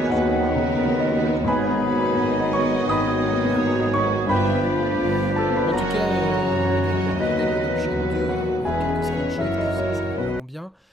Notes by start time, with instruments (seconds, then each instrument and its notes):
Already playing: grand piano D#2 A#3 B3 G#4 A#4 D#5 G#5 A#5, bassoon F#3, viola section B3 D#4, clarinet D#4, violin section F#4 B4, oboe B4, flute G#5
0.08 double bass section D#2, cello section D#2, grand piano D#2 F#4 D#5 F#5, french horn section B3 F#4, violin section B4, flute F#5
0.34 grand piano D#3
0.44 viola section B3 D#4, violin section F#4 A#4 B4
0.55 grand piano C#3
0.79 double bass section D#2, cello section D#2, grand piano B3
1.00 grand piano D#5
1.13 viola section B3 D#4, violin section F#4 B4
1.25 grand piano B3
1.44 grand piano G#2 G#5 B5, bassoon F#3, french horn section B3, clarinet D#4, violin section G#4
1.48 double bass section G#1, cello section G#2, french horn section F#4, oboe G#4, grand piano B4, flute B5
1.68 grand piano B3
1.82 viola section B3 D#4, violin section F#4 B4
1.94 grand piano A#3
2.15 double bass section G#1, grand piano B3, violin section D#5
2.19 cello section G#2
2.40 grand piano D#5
2.53 viola section B3 D#4, violin section F#4 B4, grand piano C#5 C#6, flute C#6
2.62 grand piano B3
2.87 double bass section G#1, cello section G#2, grand piano D#3 B5 D#6, bassoon F#3, french horn section B3 F#4, clarinet D#4, oboe G#4, flute D#6
2.91 grand piano D#5
3.08 grand piano B3
3.22 viola section B3 D#4, violin section F#4 B4
3.33 grand piano A#3
3.56 double bass section G#1, cello section G#2, grand piano B3, violin section C#5
3.80 grand piano D#5
3.92 viola section B3 D#4, violin section F#4 B4, grand piano C#5 C#6, flute C#6
4.04 grand piano B3
4.26 double bass section G1, grand piano G2 B5, cello section G2, bassoon F3, viola section B3 D4, clarinet D4, french horn section D4 F4, violin section F4 B4 E5, flute B5
4.30 oboe G4, grand piano B4 G5
4.53 grand piano B3
4.64 viola section B3 D4, violin section F4 B4 D5
4.77 grand piano A3
4.99 double bass section G1, cello section G2, grand piano B3
5.26 grand piano B4
5.36 viola section B3 D4, violin section F4 B4, grand piano A4 A5, flute A5
5.49 grand piano B3
5.55 grand piano B4 B5, flute B5
5.71 double bass section F#1, grand piano F#2 F#5 A#5, cello section F#2, bassoon F#3, viola section F#3 C#4, clarinet C#4, french horn section C#4 F#4, oboe F#4, violin section D#5, flute A#5
5.75 violin section F#4 C#5, grand piano A#4
5.97 grand piano F#3
6.09 viola section F#3 C#4, violin section F#4 C#5
6.20 grand piano E3
6.46 double bass section F#1, cello section F#2, grand piano F#3, violin section C#5
6.70 grand piano C#5
6.82 viola section F#3 C#4, violin section F#4 C#5 D#5
6.94 grand piano F#3
7.15 grand piano D#2, double bass section D#2, cello section D#2, bassoon F#3, viola section F#3 D#4, french horn section B3 F#4, violin section F#4 B4
7.20 clarinet D#4, grand piano D#4 B4 D#5, oboe B4, flute D#5
7.41 grand piano F#3
7.53 viola section F#3 D#4, violin section F#4 B4
7.68 grand piano E3
7.91 cello section D#2, double bass section D#2, grand piano F#3, violin section B4
8.16 grand piano B4
8.26 viola section F#3 D#4, violin section F#4 B4, flute F#5, grand piano F#5
8.31 grand piano F#4
8.43 grand piano F#3
8.63 double bass section E1, cello section E2, grand piano E2 G#4 E5 G#5, viola section E3 C#4, bassoon G#3, french horn section B3 C#4, clarinet C#4, violin section G#4 B4, oboe B4, flute G#5
8.89 grand piano G#3
9.01 viola section E3 C#4, clarinet D#4, violin section G#4 B4 C#5
9.14 grand piano C#4 B4
9.36 double bass section F#1, grand piano F#2 E4 E5, cello section F#2, viola section E3 C#4, bassoon F#3, french horn section A#3 E4, clarinet E4, violin section F#4 A#4 C#5, flute E5
9.41 oboe A#4
9.58 grand piano D#4 D#5, flute D#5
9.64 grand piano F#3
9.77 viola section E3 C#4, grand piano C#4 C#5, violin section F#4 A#4, flute C#5
9.92 grand piano E4 A#4
10.16 grand piano B1 B3 F#4 B4, double bass section B1, bassoon F#3, french horn section B3 D#4, clarinet D#4, oboe B4, flute B4
10.20 cello section B2, violin section D#5